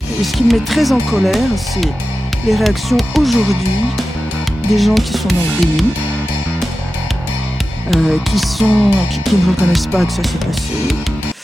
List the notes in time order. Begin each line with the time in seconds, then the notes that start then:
0.00 D2, kick, china, crash
0.17 D2
0.34 D2, kick, china
0.50 D2, kick
0.67 D2, china
0.99 D2, china
1.16 G2
1.33 F1, snare, china
1.50 F1
1.66 F1, china
1.83 F1, kick
1.99 C2, china
2.33 F1, kick, china
2.51 F1
2.66 C2, kick, china
2.83 C2
2.99 C2, kick, china
3.16 C2, kick
3.32 C2, china
3.65 C2, china
3.83 C2
3.98 D#2, snare, china
4.15 D#2
4.31 D#2, china
4.47 D#2, kick
4.64 A#1, china
4.97 D#2, kick, snare
5.14 D#2, snare
5.30 D2, kick, crash, china
5.47 D2
5.62 D2, kick, china
5.79 D2, kick
5.96 D2, china
6.28 D2, china
6.46 E2
6.61 F1, snare, china
6.78 F1
6.94 F1, china
7.11 F1, kick
7.27 C2, china
7.60 F1, kick, china
7.77 A#1
7.93 C2, kick, china
8.09 C2
8.26 C2, kick, china
8.43 C2, kick
8.59 C2, china
8.92 C2, china
9.09 D2
9.25 D#2, snare, china
9.42 D#2
9.57 D#2, china
9.75 D#2, kick
9.91 A#1, china
10.24 D#2, kick, snare
10.40 C#2, floor tom
10.57 D2, kick, china, splash, crash
10.73 D2
10.90 D2, kick, china
11.06 D2, kick
11.23 D2, china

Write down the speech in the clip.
Et ce qui me met très en colère, c'est les réactions aujourd'hui des gens qui sont dans le déni, euh, qui, sont, qui, ne reconnaissent pas que ça s'est passé,